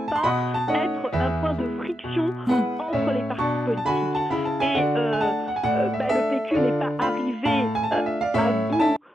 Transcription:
0.08 A5
0.16 C6
0.23 B2 D#5 F#5 B5
0.54 A5
0.67 A3 C#4 D#4 C#5 D#5 F#5
1.13 E2 G#4 B4 E5
1.58 G#3 B3 E4
2.04 B2
2.49 G#3 B3 E4 B4 F#5
2.88 D#5
2.93 A2 C#4 C#5 E5
3.38 B2 D4 A5 C#6
3.77 A5
3.85 D3 F#4 G#5 B5
4.15 F#5 A5
4.30 C#3 E4 B5
4.45 A5
4.60 E5 G#5
4.74 D3 F#4 D5 F#5
5.13 G#5
5.20 A3 D4 F#5 A5
5.48 F#5
5.56 G#5
5.63 A2 D5 F#5
5.93 E5
6.02 D5
6.09 A3 D4 A4 E5
6.51 D3 C#5
6.55 F4 A4 D5
7.00 A3 D4 F4 F5 B5
7.45 A2 F5 A5
7.75 G#5
7.83 A5
7.91 A3 D4 F4 G#5
8.06 E5
8.21 D5 F5
8.34 A2 C#4 C#5 E5
8.72 G#5
8.78 A3 C#4 E4 E5 A5

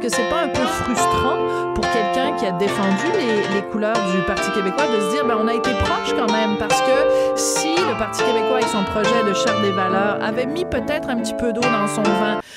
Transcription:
0.11 F3 C4 F4
0.53 C4 E4 G4 A4
0.96 C3 F4 A4
1.39 C4 F4 A4
1.81 F3 C4 F4
2.23 C4 F4 A4
2.65 C3 A3 D4
2.75 A#3 D4
2.83 A#3 D4
2.91 A#3 D4
2.98 A#3 D4
3.06 A#3 C4 D4 F4 A4
3.14 A#3 D4
3.21 A#3 D4
3.28 A#3 D4
3.36 A#3 D4
3.43 A#3 D4
3.51 A#3 C4 D4 F4 A4
3.94 G3 D4 F4
4.36 A#3 D4 E4 G4
4.78 D3 D4 A4
5.22 A#3 D4 G4
5.64 G3 D4 G4
5.85 F4 A4
6.07 D4 G4 A#4
6.28 G4 A#4
6.50 D3
6.70 G4 C5
6.92 D4 G4 A#4
7.35 D4 G4 A#4
7.56 G4 A#4
7.77 A2 E4 G4
8.19 C#4 F4 A4 E5
8.62 E2 E4 A#4
9.04 C#3 A3 E4 A4 C5
9.47 A2 A4 D5
9.89 C#3 A3 E4
10.32 E2
10.75 A3 C#4 E4
11.17 A3 C#4 E4
11.60 D3 G4
12.03 F3 A3 D4 F4 A4

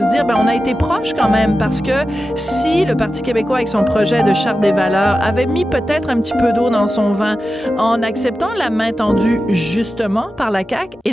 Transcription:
Already playing: A#1 F3 C4 D#4 A#4 F5 G5
0.18 F3
0.35 C4 G5
0.61 A#4
0.80 D#4
1.03 A#4
1.20 C2 G5
1.45 D#3
1.66 C4
1.85 A#4
2.07 D4
2.30 A#4
2.48 C4 F5
2.72 D#3
2.94 C4
3.16 A#4
3.38 D4
3.57 A#4
3.78 C4 D#5
4.00 D#3
4.19 C4 G5
4.45 A#4
4.62 D4 D#5
4.86 A#4
5.03 F2 G5
5.29 G#3
5.49 C4
5.69 A#4
5.90 D#4
6.11 A#4
6.31 C4 F5
6.54 G#3
6.73 C4 D#5
6.99 A#4
7.22 D#4
7.44 A#4
7.64 C4 C5
7.90 G#3
8.16 C4
8.38 A#4
8.64 D#4
8.88 A#4
9.06 A#1 G#3 C4 D#4 A#4

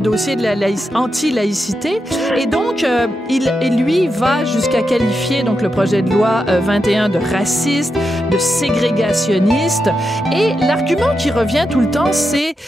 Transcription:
Already playing: B2
0.12 E3 F#4
0.51 G#3
0.91 B3 E4
1.33 G#3
1.72 B3
2.11 G#3 C#4 E4
2.52 B3 E4 G#4
2.98 G#3 E4 G#4
3.45 E3 B4 E5
3.87 G3
4.25 G3 B3 B4 D5
4.63 B3 A4 C5
5.00 B2 F#4 B4
5.38 B3
5.75 D#3 C4
6.11 D#3 F#4 A4
6.47 E2 E4 G4
6.84 B2 G4 B4
7.20 E3 B3 F#4 A4
7.56 E3
7.95 E2 E4 G4
8.31 B2 G4 B4
8.69 E3 B3 B4 D5
9.09 E3 B4 D5
9.50 A2 E5 A5
9.89 A3
10.25 E3 C4 E5 G5
10.61 E3 D5 F#5
10.98 E2 B4 E5
11.32 B2
11.69 G#3 D4
12.05 G#3 B4 D5

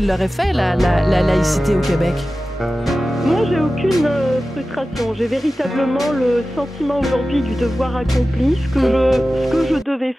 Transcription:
Already playing: A#3 D#4 G#4
0.10 B1
0.44 D#2
0.53 B2
0.78 G#1 A#3 D#4, brush sweep, snare
0.83 D#3 G#4
1.55 C#3
1.83 brush sweep, snare, hi-hat pedal
2.60 A#2
2.86 D#2 D#3 F#3 C#4 F4, brush sweep, snare
3.91 brush sweep, snare, hi-hat pedal
4.93 G#1, brush sweep, snare
5.64 F#3
5.70 A#3
5.75 C4
5.99 brush sweep, snare, hi-hat pedal
7.01 C#2 F3 C4 D#4, brush sweep, snare
8.05 C2, brush sweep, snare, hi-hat pedal
8.82 C3
9.10 G#1, brush sweep, snare

